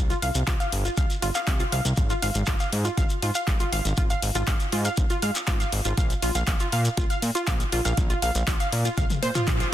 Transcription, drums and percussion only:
0.10 closed hi-hat, shekere
0.22 open hi-hat
0.35 closed hi-hat, shekere
0.47 kick, clap, closed hi-hat, shekere
0.60 closed hi-hat, shekere
0.72 open hi-hat
0.85 closed hi-hat, shekere
0.97 kick, closed hi-hat, shekere
1.10 closed hi-hat, shekere
1.22 open hi-hat
1.35 clap, closed hi-hat, shekere
1.47 kick, clap, closed hi-hat, shekere
1.60 closed hi-hat, shekere
1.72 open hi-hat
1.85 closed hi-hat, shekere
1.97 kick, closed hi-hat, shekere
2.10 closed hi-hat, shekere
2.22 open hi-hat
2.35 closed hi-hat, shekere
2.46 kick, clap, closed hi-hat, shekere
2.60 closed hi-hat, shekere
2.73 open hi-hat
2.85 closed hi-hat, shekere
2.98 kick, closed hi-hat, shekere
3.09 closed hi-hat, shekere
3.22 open hi-hat
3.35 closed hi-hat, shekere
3.48 kick, clap, closed hi-hat, shekere
3.60 closed hi-hat, shekere
3.73 open hi-hat
3.85 closed hi-hat, shekere
3.97 kick, closed hi-hat, shekere
4.10 closed hi-hat, shekere
4.22 open hi-hat
4.35 closed hi-hat, shekere
4.47 kick, clap, closed hi-hat, shekere
4.60 closed hi-hat, shekere
4.72 open hi-hat
4.85 closed hi-hat, shekere
4.97 kick, closed hi-hat, shekere
5.10 closed hi-hat, shekere
5.22 open hi-hat
5.35 clap, closed hi-hat, shekere
5.47 kick, clap, closed hi-hat, shekere
5.60 closed hi-hat, shekere
5.72 open hi-hat
5.85 closed hi-hat, shekere
5.97 kick, closed hi-hat, shekere
6.10 closed hi-hat, shekere
6.22 open hi-hat
6.35 closed hi-hat, shekere
6.47 kick, clap, closed hi-hat, shekere
6.60 closed hi-hat, shekere
6.72 open hi-hat
6.85 closed hi-hat, shekere
6.97 kick, closed hi-hat, shekere
7.10 closed hi-hat, shekere
7.22 open hi-hat
7.35 closed hi-hat, shekere
7.47 kick, clap, closed hi-hat, shekere
7.60 closed hi-hat, shekere
7.72 open hi-hat
7.85 closed hi-hat, shekere
7.97 kick, closed hi-hat, shekere
8.10 closed hi-hat, shekere
8.22 open hi-hat
8.35 closed hi-hat, shekere
8.47 kick, clap, closed hi-hat, shekere
8.60 closed hi-hat, shekere
8.72 open hi-hat
8.85 closed hi-hat, shekere
8.97 kick, closed hi-hat, high tom, shekere
9.10 closed hi-hat, high tom, shekere
9.23 open hi-hat
9.35 clap, closed hi-hat, mid tom, shekere
9.47 kick, clap, closed hi-hat, mid tom, shekere
9.60 closed hi-hat, shekere

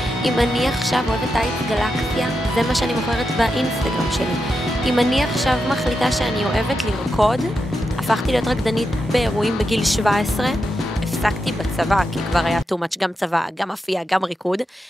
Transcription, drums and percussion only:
0.06 kick, open hi-hat
0.25 snare
0.41 kick, open hi-hat
0.59 snare
0.66 kick
0.75 kick, open hi-hat
0.92 snare
1.08 kick, open hi-hat
1.25 snare
1.34 kick
1.43 kick, crash
1.61 snare
1.77 kick, open hi-hat
1.95 snare
2.03 kick
2.10 kick, open hi-hat
2.29 snare
2.45 kick, open hi-hat
2.61 snare
2.70 kick
2.78 kick, open hi-hat
2.95 snare
3.12 kick, open hi-hat
3.29 snare
3.39 kick
3.47 kick, open hi-hat
3.64 snare
3.81 kick, open hi-hat
3.99 snare
4.07 kick
4.16 kick, open hi-hat
4.33 snare
4.50 kick, open hi-hat
4.67 snare
4.75 kick
4.83 kick, open hi-hat
5.01 snare
5.18 kick, open hi-hat
5.35 snare
5.44 kick
5.52 kick, open hi-hat
5.70 snare
5.87 kick, open hi-hat
6.04 snare
6.12 kick
6.21 kick, snare
6.38 high tom
6.54 kick, mid tom
6.72 floor tom
6.88 kick, open hi-hat
7.06 snare
7.14 kick
7.22 kick, open hi-hat
7.39 snare
7.56 kick, open hi-hat
7.73 snare
7.82 kick
7.91 kick, open hi-hat
8.09 snare
8.25 kick, open hi-hat
8.43 snare
8.51 kick
8.59 kick, open hi-hat
8.77 snare
8.93 kick, open hi-hat
9.09 snare
9.18 kick
9.25 kick, open hi-hat
9.44 snare
9.60 kick, open hi-hat
9.77 snare
9.86 kick
9.94 kick, open hi-hat
10.11 snare
10.29 kick, open hi-hat
10.46 snare
10.54 kick
10.63 kick, open hi-hat
10.79 snare
10.96 kick, open hi-hat
11.13 snare
11.22 kick
11.30 kick, open hi-hat
11.47 snare
11.64 kick, open hi-hat
11.82 snare
11.90 kick
11.98 kick, open hi-hat
12.16 snare
12.32 kick, open hi-hat
12.50 snare
12.58 kick

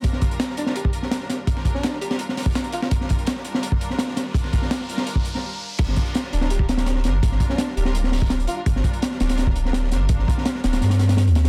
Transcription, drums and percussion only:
0.04 kick, closed hi-hat
0.13 snare
0.21 kick, closed hi-hat
0.31 closed hi-hat
0.40 snare, closed hi-hat
0.49 snare
0.57 closed hi-hat
0.66 snare
0.76 closed hi-hat
0.85 kick
0.93 closed hi-hat
1.03 snare
1.11 snare, closed hi-hat, open hi-hat
1.21 snare
1.29 snare, closed hi-hat
1.47 kick, closed hi-hat
1.57 snare
1.65 kick, closed hi-hat
1.75 snare
1.83 snare, closed hi-hat
1.93 snare
2.01 closed hi-hat
2.11 snare, closed hi-hat
2.19 closed hi-hat
2.29 snare
2.37 snare, closed hi-hat, open hi-hat
2.46 kick
2.55 snare, closed hi-hat
2.64 closed hi-hat
2.72 snare, closed hi-hat
2.82 snare
2.91 kick, closed hi-hat
3.01 snare
3.09 kick, closed hi-hat
3.19 closed hi-hat
3.27 snare, closed hi-hat
3.36 snare
3.45 closed hi-hat
3.54 snare
3.63 closed hi-hat
3.72 kick
3.81 closed hi-hat
3.90 snare
3.99 snare, closed hi-hat, open hi-hat
4.08 snare
4.17 snare, closed hi-hat
4.34 kick, closed hi-hat
4.44 snare
4.53 kick, closed hi-hat
4.62 snare
4.71 snare, closed hi-hat
4.80 snare
4.89 closed hi-hat
4.98 snare, closed hi-hat
5.07 closed hi-hat
5.15 kick
5.25 closed hi-hat
5.35 snare
5.78 kick, closed hi-hat, crash
5.88 snare
5.96 kick, closed hi-hat
6.06 closed hi-hat
6.15 snare, closed hi-hat
6.24 snare
6.33 closed hi-hat
6.41 snare
6.50 closed hi-hat
6.59 kick
6.69 snare, closed hi-hat
6.77 snare, closed hi-hat
6.86 snare, closed hi-hat
6.96 snare
7.04 snare, closed hi-hat
7.23 kick, closed hi-hat
7.32 snare
7.40 kick, closed hi-hat
7.50 snare
7.58 snare, closed hi-hat
7.67 snare
7.77 closed hi-hat
7.85 snare
7.95 closed hi-hat
8.04 snare
8.12 snare, open hi-hat
8.22 kick
8.30 snare, closed hi-hat
8.40 closed hi-hat
8.47 closed hi-hat
8.66 kick, closed hi-hat
8.76 snare
8.84 kick, closed hi-hat
8.93 closed hi-hat
9.02 snare, closed hi-hat
9.11 snare
9.20 snare, closed hi-hat
9.29 snare, closed hi-hat
9.37 snare, closed hi-hat
9.47 kick
9.56 closed hi-hat
9.65 snare
9.73 snare, closed hi-hat
9.84 snare
9.91 snare, closed hi-hat
10.09 kick, closed hi-hat
10.19 snare
10.28 kick, closed hi-hat
10.38 snare
10.45 snare, closed hi-hat
10.55 snare
10.64 snare, closed hi-hat
10.73 snare, closed hi-hat
10.81 snare, closed hi-hat
10.90 snare, closed hi-hat
10.99 snare, closed hi-hat
11.09 snare, closed hi-hat
11.17 snare, closed hi-hat
11.28 closed hi-hat
11.35 snare, closed hi-hat
11.45 snare, closed hi-hat

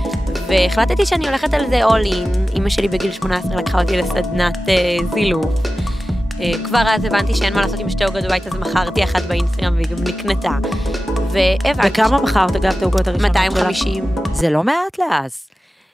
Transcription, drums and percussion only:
0.05 closed hi-hat
0.13 finger snap, kick, closed hi-hat
0.27 closed hi-hat
0.35 snare
0.49 closed hi-hat
0.58 finger snap, closed hi-hat
0.71 closed hi-hat
1.02 finger snap, closed hi-hat
1.15 kick, closed hi-hat
1.24 snare
1.37 closed hi-hat
1.46 closed hi-hat
1.59 closed hi-hat
1.81 closed hi-hat
1.90 kick, closed hi-hat
2.03 closed hi-hat
2.12 snare
2.25 kick, closed hi-hat
2.34 closed hi-hat
2.48 finger snap, closed hi-hat
2.56 kick
2.78 finger snap, closed hi-hat
2.92 closed hi-hat
3.00 snare
3.14 closed hi-hat
3.22 closed hi-hat, high woodblock
3.36 closed hi-hat
3.58 closed hi-hat
3.66 finger snap, kick, closed hi-hat, high woodblock
3.80 closed hi-hat
3.88 snare
4.02 closed hi-hat
4.10 finger snap, closed hi-hat, high woodblock
4.24 closed hi-hat
4.55 finger snap, closed hi-hat
4.68 kick, closed hi-hat
4.77 snare
4.90 closed hi-hat
4.99 closed hi-hat, high woodblock
5.12 closed hi-hat
5.34 closed hi-hat, high woodblock
5.43 kick, closed hi-hat
5.56 closed hi-hat
5.65 snare
5.78 kick, closed hi-hat
5.87 closed hi-hat, high woodblock
6.00 finger snap, closed hi-hat
6.09 kick
6.31 finger snap, closed hi-hat
6.45 closed hi-hat
6.53 snare
6.67 closed hi-hat
6.75 closed hi-hat, high woodblock
6.89 closed hi-hat
7.11 closed hi-hat
7.19 finger snap, kick, closed hi-hat, high woodblock
7.33 closed hi-hat
7.41 snare
7.55 closed hi-hat
7.63 finger snap, closed hi-hat, high woodblock
7.77 closed hi-hat
8.07 finger snap, closed hi-hat
8.21 kick, closed hi-hat
8.30 snare
8.43 closed hi-hat
8.52 closed hi-hat, high woodblock
8.65 closed hi-hat
8.87 closed hi-hat, high woodblock
8.96 kick, closed hi-hat
9.09 closed hi-hat
9.18 snare
9.31 kick, closed hi-hat
9.40 closed hi-hat, high woodblock
9.53 finger snap, closed hi-hat
9.62 kick
9.84 finger snap, closed hi-hat
9.98 closed hi-hat
10.06 snare
10.20 closed hi-hat
10.28 closed hi-hat, high woodblock
10.42 closed hi-hat
10.64 closed hi-hat
10.72 finger snap, kick, closed hi-hat, high woodblock
10.86 closed hi-hat
10.94 snare
11.08 closed hi-hat
11.16 finger snap, closed hi-hat, high woodblock
11.30 closed hi-hat
11.61 finger snap, closed hi-hat
11.74 kick, closed hi-hat
11.83 snare
11.96 closed hi-hat
12.05 closed hi-hat, high woodblock
12.18 closed hi-hat
12.40 closed hi-hat, high woodblock
12.49 kick, closed hi-hat
12.62 closed hi-hat
12.71 snare
12.84 kick, closed hi-hat
12.93 closed hi-hat, high woodblock
13.06 finger snap, closed hi-hat
13.15 kick
13.37 finger snap, closed hi-hat
13.50 closed hi-hat
13.59 snare
13.73 closed hi-hat
13.81 closed hi-hat, high woodblock
13.95 closed hi-hat
14.17 closed hi-hat
14.25 finger snap, kick, closed hi-hat, high woodblock

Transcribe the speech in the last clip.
והחלטתי שאני הולכת על זה all in, אימא שלי בגיל 18 לקחה אותי לסדנת אה, זילוף. אה, כבר אז הבנתי שאין מה לעשות עם שתי עוגות בבית, אז מכרתי אחת באינסטגרם והיא גם נקנתה. והבנתי וכמה מכרת, אגב, את העוגות הראשונות שלך? 250. זה לא מעט לאז.